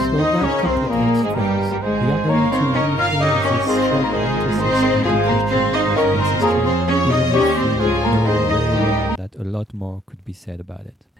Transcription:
Already playing: C2 G#2 C3 C4 C5
0.18 D#2 D#3 D#4 D#5 D#6
0.41 C#2 C#3 C#4 A#4 C#5 C#6
0.64 C2 C3 C4 C5 C6
0.87 A#1 A#2 A#3 G#4 A#4 A#5
1.23 G#1 G#2 G#3 G#4 G#5
1.35 G1 G2 G3 G4 A#4 G5
1.69 G1 G2 G3 G4 G5
1.82 G#1 G#2 G#3 G#4 C5 G#5
2.28 G1 D#3 A#3 D#4 A#4 C#5 F5 A#5
2.51 D#3 C4 C5 C#5 C6
2.74 D#3 C#4 A#4 C#5 D#5 C#6
2.98 D#3 F4 C#5 F5 F6
3.20 D#3 C#4 D#4 G4 C#5 D#5 D#6
3.44 D#3 C#4 C#5 C#6
3.67 G#1 D#3 C4 D#4 F4 G#4 C5 D#5 C6
3.90 D#3 G#4
4.02 A#3 A#4 A#5
4.12 D#3 G#3 D#4 F4 G#4 C5 G#5
4.36 D#3 G#4
4.47 G#3 G#4 G#5
4.58 D#3 C4 D#4 G#4 C5 D#5 C6
4.83 D#3 G#4
5.04 G#1 G#2 F3 G#3 F4 G#4 C5 F5 G#5
5.27 A#3 A#4 A#5
5.50 C4 G#4 C5 F5 C6
5.73 D#4 D#5 D#6
5.96 G1 D#3 C#4 D#4 A#4 C#5 D#5 C#6
6.19 C4 C5 C6
6.41 F2 F3 A#3 F4 G#4 A#4 C#5 A#5
6.64 C4 C5 C6
6.87 C#4 F4 G#4 C#5 C#6
7.11 D#4 D#5 D#6
7.33 D#2 G3 C#4 D#4 G4 C5 C#5 D#5 C#6
7.57 C4 C5 C6
7.79 C#2 F3 G#3 F4 G#4 C#5 G#5
8.03 A#3 A#4 A#5
8.26 D#2 D#3 C4 D#4 G#4 C5 D#5 C6
8.49 D#4 D#5 D#6
8.72 C#2 D#3 G3 D#4 G4 A#4 D#5 G5
9.09 A#3 A#4 A#5

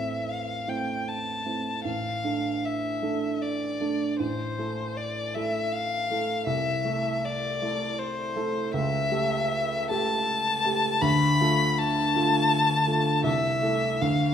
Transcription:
Already playing: A1 A3 C4 E4 E5
0.29 F5
0.68 A3 C4 E4 G5
1.08 A5
1.46 A3 C4 E4
1.85 A1 F5
2.24 A3 D4 A4
2.65 E5
3.02 A3 D4 A4
3.41 D5
3.81 A3 D4 A4
4.19 A1 C5
4.59 A3 E4 A4
4.97 D5
5.34 A3 E4 A4 E5
5.72 F5
6.10 A3 E4 A4
6.46 C2 E5
6.85 A3 E4 A4
7.24 D5
7.62 A3 E4 A4
7.99 C5
8.36 A3 E4 A4
8.74 C#2 E5
9.11 A3 G4 A4
9.90 A3 G4 A4 A5
10.65 A3 G4 A4
11.01 D2 B5
11.41 A3 F4 A4
11.78 A5
12.15 A3 F4 A4
12.87 A3 F4 A4
13.24 C2 E5
13.62 A3 E4 A4
14.01 D2 F5

